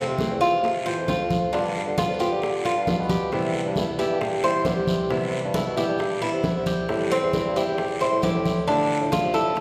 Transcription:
Already playing: C3 A3 C4 F4
0.07 C3
0.19 E3 A3 C4 F4, high bongo, high conga, short guiro
0.30 E2
0.41 E3 A3 C4 F4, high bongo, short guiro
0.52 C3
0.63 muted nylon-string guitar stroke, high bongo, high conga, long guiro
0.86 E3 A3 C4 F4 C5, high bongo, high conga
0.97 F2
1.08 A3 C4 F4, high bongo, low bongo, high conga, short guiro
1.19 F2
1.30 high conga, short guiro
1.52 G2 G3 B3 D4 F4, high bongo, high conga, long guiro
1.76 high bongo, high conga
1.87 D3
1.97 G3 B3 F4, high bongo, high conga, short guiro
2.09 F2
2.19 B3 F4 G4, high bongo, high conga, short guiro
2.31 D3
2.42 muted nylon-string guitar stroke, high bongo, high conga, long guiro
2.65 B3 F4, high bongo, high conga
2.76 G2
2.87 G3 B3 F4, high bongo, low bongo, high conga, short guiro
2.99 B2
3.09 G4, high conga, short guiro
3.32 C3 E3 G3 B3 E4, high bongo, high conga, long guiro
3.54 high bongo, high conga
3.65 G2
3.76 E3 G3 B3 E4, high bongo, high conga, short guiro
3.99 E3 G3 B3 E4 G4, high bongo, short guiro
4.10 G2
4.21 muted nylon-string guitar stroke, high bongo, high conga, long guiro
4.43 E3 G3 B3 E4 C5, high bongo, high conga
4.54 C3
4.65 E3 G3 B3 E4 G4, high bongo, low bongo, high conga, short guiro
4.76 C3
4.87 high conga, short guiro
5.09 C3 E3 G3 B3 E4, high bongo, high conga, long guiro
5.32 high bongo, high conga
5.44 G2
5.54 E3 G3 B3 E4, high bongo, high conga, short guiro
5.66 B2
5.76 E3 G3 B3 E4 G4, high bongo, high conga, short guiro
5.88 G2
5.99 muted nylon-string guitar stroke, high bongo, high conga, long guiro
6.21 E3 G3 B3 E4, high bongo, high conga
6.33 C3
6.44 E3 G3 B3 E4, high bongo, low bongo, high conga, short guiro
6.55 C3
6.66 G4, high conga, short guiro
6.89 A2 E3 G3 C4 E4, high bongo, high conga, long guiro
7.11 C4, high bongo, high conga
7.22 E2
7.33 E3 G3 C4 E4, high bongo, high conga, short guiro
7.45 G2
7.56 G3 C4 E4 G4, high bongo, short guiro
7.67 E2
7.78 muted nylon-string guitar stroke, high bongo, high conga, long guiro
8.01 G3 C4 E4 C5, high bongo, high conga
8.11 A2
8.22 E3 G3 C4 E4 G4, high bongo, low bongo, high conga, short guiro
8.34 A2
8.46 high conga, short guiro
8.67 D3 F3 A3 D4 E4, high bongo, high conga, long guiro
8.91 high bongo, high conga
9.01 A2
9.11 F3 A3 D4 E4 F4, high bongo, high conga, short guiro
9.23 C3
9.34 F3 A3 D4 E4 A4, high bongo, high conga, short guiro
9.45 A2
9.56 muted nylon-string guitar stroke, high bongo, high conga, long guiro

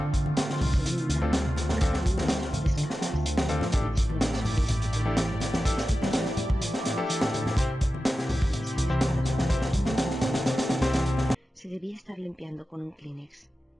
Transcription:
Already playing: D3 A3 C4 F4
0.14 kick, closed hi-hat
0.26 high conga
0.37 snare, closed hi-hat
0.50 D3, snare
0.61 C2, open hi-hat, low conga
0.74 kick
0.84 C3, closed hi-hat, high conga
0.98 closed hi-hat
1.09 D2 D3, closed hi-hat
1.22 D2 A3 C4 D4 F4 A4
1.33 G3, snare, closed hi-hat
1.46 C3
1.56 snare, closed hi-hat, high conga
1.69 A3, snare, low conga
1.81 C4 D4 F4 A4, kick, closed hi-hat
1.94 snare
2.06 kick, closed hi-hat
2.17 C4, snare, high conga
2.28 G3, snare, closed hi-hat
2.42 snare
2.53 C2 D3, closed hi-hat, low conga
2.66 kick
2.76 D3, closed hi-hat, high conga
2.90 snare
3.01 F3, snare, closed hi-hat
3.14 D2
3.25 D3, closed hi-hat
3.37 F3, snare
3.49 D3 C4 D4 F4 A4, closed hi-hat, high conga
3.61 F3, snare, low conga
3.72 A1 A2 D4 E4 G4 A4 D5, kick, closed hi-hat
3.97 kick, closed hi-hat
4.10 high conga
4.21 snare, closed hi-hat
4.33 A2, snare
4.45 G1, open hi-hat, low conga
4.58 kick
4.69 A1 G2, closed hi-hat, high conga
4.82 closed hi-hat
4.93 A2, closed hi-hat
5.05 E3 D4 E4 G4 A4
5.17 E3, snare, closed hi-hat
5.30 G2
5.40 snare, closed hi-hat, high conga
5.54 E3, snare, low conga
5.65 D4 E4 G4 A4, kick, closed hi-hat
5.78 snare
5.88 kick, closed hi-hat
6.02 G3, snare, high conga
6.13 E3, snare, closed hi-hat
6.26 snare
6.37 G1 A2, closed hi-hat, low conga
6.50 kick
6.61 A2, closed hi-hat, high conga
6.74 snare
6.85 A2, snare, closed hi-hat
6.98 D4 E4 G4 A4
7.09 E3, closed hi-hat
7.21 A2, snare
7.33 A2, closed hi-hat, high conga
7.46 A2, snare, low conga
7.57 C3 C4 E4 G4 C5, kick, closed hi-hat
7.81 kick, closed hi-hat
7.94 high conga
8.05 snare, closed hi-hat
8.18 C3, snare
8.29 C2, open hi-hat, low conga
8.42 kick
8.53 A2, closed hi-hat, high conga
8.67 closed hi-hat
8.77 C2 C3, closed hi-hat
8.90 C2 E3 C4 E4 G4 C5
9.01 E3, snare, closed hi-hat
9.14 A2
9.25 snare, closed hi-hat, high conga
9.38 E3, snare, low conga
9.49 C4 E4 G4 A4 C5, kick, closed hi-hat
9.62 snare
9.73 kick, closed hi-hat, low conga
9.85 A3, snare, high conga
9.97 E3, snare, closed hi-hat
10.11 snare
10.21 A1 C3, snare, closed hi-hat, low conga
10.34 snare, closed hi-hat
10.45 C3, snare, closed hi-hat, high conga
10.58 snare, closed hi-hat
10.69 C3, snare, closed hi-hat
10.81 C2 C4 E4 G4 C5, snare, closed hi-hat
10.93 E3, snare, closed hi-hat
11.06 C3, closed hi-hat
11.17 C3, snare, high conga
11.29 C3, snare, low conga

